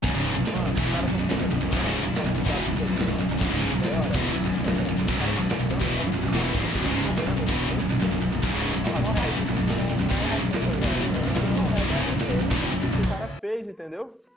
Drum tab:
CC |----------------|----------------|----------------|----------------|
RD |x-x-x-x-x-x-x-x-|x-x-x-x-x-x-x-x-|x-x-x-x-x-x-x-x-|x-x-x-x-x-x-x-x-|
SD |----o-------o---|----o------ooo--|----o-------oo--|----o-------o---|
BD |o------o--------|o------o--------|o------o--------|o------o------o-|

CC |x---------------|----------------|----------------|------------x---|
RD |--x-x-x-x-x-x-x-|x-x-x-x-x-x-x-x-|x-x-x-x-x-x-x-x-|x-x-x-x-x-x-----|
SD |----o-------o---|----o-------o---|----o------ooo--|----o-----------|
BD |oo-----o--------|o------o--------|o------o--------|o------o----o---|